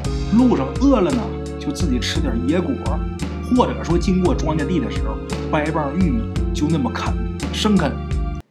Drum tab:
CC |x-----|------|------|------|
HH |xxxxxx|xxxxxx|xxxxxx|xxxxxx|
SD |---o--|---o--|---o--|---o--|
BD |o-o--o|o-o--o|o-o--o|o-o--o|